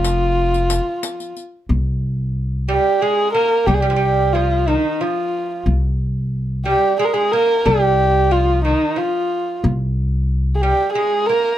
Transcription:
0.00 0.78 F1 medium
0.00 1.32 F3 medium
0.00 1.36 F4 medium
0.04 riq soft
0.54 riq soft
0.70 riq soft
1.03 riq soft
1.20 riq soft
1.37 riq soft
1.69 2.76 C2 medium
2.68 3.02 G3 medium
2.68 3.03 G4 medium
3.02 3.33 G#3 medium
3.02 3.32 G#4 medium
3.33 3.65 A#3 medium
3.33 3.68 A#4 loud
3.67 4.74 C2 medium
3.67 3.81 G3 medium
3.67 3.75 G4 medium
3.74 3.82 G#4 medium
3.81 3.89 G3 medium
3.81 4.35 G4 medium
3.90 3.96 F3 medium
3.96 4.34 G3 medium
4.33 4.68 F3 medium
4.33 4.70 F4 medium
4.68 5.01 D#3 medium
4.68 5.02 D#4 medium
5.01 5.62 F3 medium
5.01 5.67 F4 medium
5.66 6.73 C2 medium
6.66 6.99 G3 medium
6.66 6.96 G4 medium
6.99 7.13 G#3 medium
6.99 7.06 G#4 medium
7.05 7.15 A#4 medium
7.13 7.33 G#3 medium
7.13 7.33 G#4 medium
7.32 7.66 A#3 medium
7.32 7.67 A#4 loud
7.65 8.72 C2 medium
7.65 8.31 G3 medium
7.65 8.33 G4 loud
8.31 8.65 F3 medium
8.31 8.64 F4 medium
8.65 8.98 D#3 medium
8.65 8.99 D#4 medium
8.96 9.59 F3 medium
8.96 9.64 F4 medium
9.64 10.71 C2 medium
10.55 10.63 G#4 medium
10.61 10.95 G3 medium
10.61 10.92 G4 loud
10.93 11.30 G#3 medium
10.93 11.28 G#4 medium
11.26 11.58 A#3 medium
11.26 11.58 A#4 loud

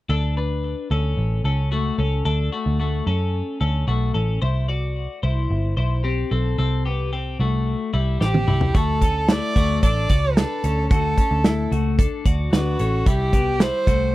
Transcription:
0.09 0.73 D2 medium
0.09 0.37 D4 medium
0.09 0.36 A4 medium
0.37 0.88 D4 soft
0.37 0.87 B4 medium
0.91 1.13 D2 medium
0.91 1.42 C#4 soft
0.91 1.42 A4 medium
1.17 1.40 A1 medium
1.44 1.90 C#2 medium
1.44 1.72 C#4 medium
1.44 1.71 A4 medium
1.72 1.99 A3 medium
1.72 1.98 F#4 medium
1.98 2.21 C#2 medium
1.98 2.26 C#4 soft
1.98 2.24 A4 medium
2.25 2.48 D2 medium
2.25 2.53 D4 medium
2.25 2.52 A4 medium
2.52 2.79 A3 medium
2.52 2.78 F#4 medium
2.66 3.00 D2 medium
2.80 3.07 A3 soft
2.80 3.07 F#4 medium
3.07 3.41 F#2 medium
3.07 3.58 C#4 soft
3.07 3.58 A4 medium
3.61 3.84 D2 medium
3.61 3.88 C#4 medium
3.61 3.87 A4 medium
3.87 4.10 B1 medium
3.87 4.15 A3 medium
3.87 4.14 F#4 medium
4.14 4.38 A1 medium
4.14 4.42 C#4 soft
4.14 4.41 A4 medium
4.42 5.06 C2 medium
4.42 4.69 E4 medium
4.42 4.68 C5 medium
4.69 5.20 F#4 soft
4.69 5.19 D5 medium
5.23 5.46 C2 medium
5.23 5.74 E4 medium
5.23 5.74 C5 medium
5.50 5.73 G1 medium
5.77 6.23 B1 medium
5.77 6.03 E4 soft
5.77 6.04 C5 medium
6.04 6.31 C4 medium
6.04 6.31 G4 medium
6.31 6.54 B1 medium
6.31 6.58 C4 medium
6.31 6.57 A4 medium
6.59 7.35 C2 medium
6.59 6.86 C4 medium
6.59 6.85 A4 medium
6.86 7.13 B3 medium
6.86 7.12 G4 medium
7.13 7.40 C4 soft
7.13 7.40 G4 medium
7.40 7.74 C2 medium
7.40 7.91 A3 soft
7.40 7.91 F#4 medium
7.94 8.17 C2 medium
7.94 8.21 G3 medium
7.94 8.20 E4 medium
8.21 8.44 A1 medium
8.21 8.48 C4 medium
8.21 8.47 G4 medium
8.21 8.78 G4 medium
8.21 snare soft
8.34 high tom medium
8.48 8.71 C2 medium
8.48 8.75 G3 soft
8.48 8.74 E4 medium
8.48 mid tom medium
8.61 floor tom medium
8.75 9.39 D2 medium
8.75 9.02 A3 medium
8.75 9.02 F#4 medium
8.75 9.32 A4 medium
8.75 kick loud
8.75 closed hi-hat medium
9.01 9.29 C#4 soft
9.01 9.28 A4 medium
9.01 kick medium
9.01 closed hi-hat medium
9.29 9.56 A3 medium
9.29 9.56 E4 medium
9.29 9.82 D5 loud
9.29 snare loud
9.29 closed hi-hat medium
9.56 9.79 D2 medium
9.56 9.83 A3 medium
9.56 9.83 F#4 medium
9.56 kick medium
9.56 closed hi-hat medium
9.83 10.06 A1 medium
9.83 10.10 D4 medium
9.83 10.10 A4 medium
9.83 10.38 D5 medium
9.83 kick medium
9.83 closed hi-hat medium
10.09 10.44 C#2 medium
10.09 10.37 F#4 soft
10.09 10.37 D5 medium
10.09 kick medium
10.09 closed hi-hat medium
10.36 10.64 D4 medium
10.36 10.90 A4 medium
10.36 10.64 B4 medium
10.36 snare medium
10.36 closed hi-hat medium
10.64 10.87 D2 medium
10.64 10.91 C#4 medium
10.64 10.91 A4 medium
10.64 closed hi-hat medium
10.90 11.14 D2 medium
10.90 11.18 A3 medium
10.90 11.18 F#4 medium
10.90 11.67 A4 medium
10.90 kick loud
10.90 closed hi-hat medium
11.18 11.45 C#4 medium
11.18 11.45 A4 medium
11.18 kick medium
11.18 closed hi-hat medium
11.31 11.65 D2 medium
11.44 11.71 A3 medium
11.44 11.72 E4 medium
11.44 snare loud
11.44 closed hi-hat medium
11.71 12.06 C#2 medium
11.71 11.99 A3 medium
11.71 11.98 F#4 medium
11.71 closed hi-hat medium
11.99 12.26 D4 medium
11.99 12.26 A4 medium
11.99 kick medium
11.99 closed hi-hat medium
12.25 12.48 D2 medium
12.25 12.53 F#4 medium
12.25 12.52 D5 medium
12.25 kick medium
12.25 closed hi-hat medium
12.53 12.75 D2 medium
12.53 12.80 D4 medium
12.53 13.08 F#4 medium
12.53 12.80 B4 medium
12.53 snare medium
12.53 closed hi-hat medium
12.79 13.03 A1 medium
12.79 13.07 C#4 medium
12.79 13.07 A4 medium
12.79 closed hi-hat medium
13.06 13.70 C2 medium
13.06 13.34 G3 medium
13.06 13.33 E4 medium
13.06 13.64 G4 medium
13.06 kick medium
13.06 closed hi-hat medium
13.33 13.61 B3 medium
13.33 13.61 G4 medium
13.33 kick medium
13.33 closed hi-hat medium
13.60 13.88 G3 medium
13.60 13.88 E4 medium
13.60 14.14 C5 medium
13.60 snare medium
13.60 closed hi-hat medium
13.87 14.14 C2 medium
13.87 14.14 A3 medium
13.87 14.14 F#4 medium
13.87 kick medium
13.87 closed hi-hat medium

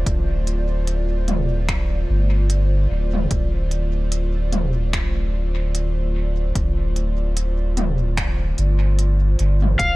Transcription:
0.00 9.95 D3 medium
0.00 9.95 A3 medium
0.00 9.95 F4 medium
0.00 9.95 C5 medium
0.00 9.95 D5 medium
0.06 2.06 D1 loud
0.06 kick loud
0.06 closed hi-hat soft
0.47 closed hi-hat soft
0.87 closed hi-hat soft
1.28 closed hi-hat soft
1.28 mid tom medium
1.69 finger snap medium
1.69 kick loud
1.69 closed hi-hat soft
2.10 2.87 G1 medium
2.50 closed hi-hat medium
2.91 3.27 D1 loud
3.14 mid tom medium
3.31 6.52 D1 loud
3.31 kick loud
3.31 closed hi-hat medium
3.71 closed hi-hat soft
4.12 closed hi-hat medium
4.52 closed hi-hat soft
4.52 mid tom medium
4.93 finger snap medium
4.93 kick loud
4.93 closed hi-hat soft
5.75 closed hi-hat medium
6.55 8.55 D1 loud
6.55 kick loud
6.55 closed hi-hat medium
6.96 closed hi-hat soft
7.37 closed hi-hat medium
7.77 closed hi-hat soft
7.77 mid tom medium
8.17 finger snap medium
8.17 kick loud
8.17 closed hi-hat medium
8.58 9.36 G1 medium
8.58 closed hi-hat soft
8.99 closed hi-hat medium
9.39 9.76 G1 medium
9.39 closed hi-hat soft
9.62 mid tom medium
9.79 9.95 D1 loud
9.79 9.95 F5 loud
9.79 kick loud
9.79 closed hi-hat medium

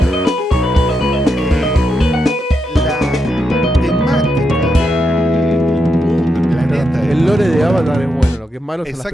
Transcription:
0.01 0.25 F#2 medium
0.01 0.13 B4 medium
0.01 kick medium
0.01 open hi-hat medium
0.13 0.25 D#5 medium
0.25 0.38 B4 medium
0.25 snare loud
0.25 open hi-hat medium
0.38 0.51 G#4 medium
0.51 0.98 B1 loud
0.51 0.63 C#5 medium
0.51 kick loud
0.51 open hi-hat medium
0.63 0.74 B4 medium
0.75 0.89 B4 loud
0.75 kick loud
0.75 open hi-hat loud
0.89 1.00 D#5 medium
0.89 snare soft
1.01 1.24 C#2 loud
1.01 1.13 B4 medium
1.01 open hi-hat medium
1.13 1.25 D#5 medium
1.25 1.49 B1 loud
1.25 1.37 B4 loud
1.25 snare loud
1.25 open hi-hat medium
1.37 1.50 C#5 medium
1.50 1.63 D#2 loud
1.50 1.62 B4 medium
1.50 kick medium
1.50 open hi-hat medium
1.63 1.75 B1 medium
1.63 1.75 D#5 medium
1.75 2.01 B1 loud
1.75 1.88 B4 loud
1.75 kick loud
1.75 open hi-hat loud
1.88 2.00 G#4 medium
2.00 2.24 D#2 loud
2.00 2.13 B4 medium
2.00 kick medium
2.00 open hi-hat medium
2.13 2.26 F#5 medium
2.25 2.38 B4 medium
2.25 snare loud
2.25 open hi-hat medium
2.39 2.51 B4 medium
2.51 2.64 D#5 medium
2.51 kick loud
2.51 open hi-hat medium
2.64 2.76 B4 medium
2.75 2.87 B1 loud
2.75 2.89 D#5 loud
2.75 kick loud
2.75 snare medium
2.89 3.01 B4 medium
2.89 snare medium
3.01 3.24 C#2 loud
3.01 3.14 C#5 medium
3.01 snare medium
3.13 3.26 D#5 medium
3.13 snare medium
3.25 3.49 B1 loud
3.25 3.39 B4 medium
3.25 high tom medium
3.38 3.51 G#4 medium
3.38 high tom medium
3.50 3.63 D#2 loud
3.50 3.64 B4 medium
3.50 high tom medium
3.63 3.74 B1 medium
3.63 3.76 D#5 medium
3.63 mid tom medium
3.75 4.00 B1 loud
3.75 3.88 B4 loud
3.75 kick loud
3.75 mid tom loud
3.87 4.01 D#5 medium
3.87 mid tom medium
3.99 4.23 D#2 loud
3.99 4.13 B4 medium
3.99 mid tom medium
4.12 4.26 D#5 medium
4.12 mid tom medium
4.24 4.48 C#2 medium
4.24 4.38 B4 medium
4.24 mid tom loud
4.37 4.50 G#4 medium
4.37 floor tom loud
4.50 4.72 D#2 medium
4.50 4.63 C#5 medium
4.50 floor tom loud
4.62 4.76 B4 medium
4.62 floor tom loud
4.75 8.29 E2 medium
4.75 4.87 E4 medium
4.75 kick loud
4.75 crash loud
4.80 8.31 G#4 medium
4.84 8.33 B4 medium
4.84 8.35 E5 medium
5.00 high tom soft
5.09 high tom medium
5.17 high tom medium
5.25 high tom soft
5.34 high tom medium
5.42 high tom medium
5.51 high tom medium
5.60 high tom medium
5.68 high tom medium
5.77 mid tom medium
5.85 mid tom medium
5.93 mid tom medium
6.02 mid tom medium
6.10 mid tom medium
6.18 mid tom medium
6.27 mid tom medium
6.36 mid tom medium
6.43 mid tom medium
6.52 mid tom medium
6.61 mid tom medium
6.69 mid tom medium
6.78 mid tom medium
6.86 mid tom medium
6.94 mid tom medium
7.02 mid tom medium
7.11 mid tom medium
7.20 mid tom medium
7.28 floor tom medium
7.37 floor tom loud
7.45 floor tom medium
7.53 floor tom medium
7.61 floor tom medium
7.70 floor tom medium
7.78 floor tom loud
7.86 floor tom medium
7.94 floor tom loud
8.22 kick loud
8.22 crash loud

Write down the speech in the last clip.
eh, la temática, eh, el mundo, el planeta... el lore de Avatar es bueno, lo que es malo las películas.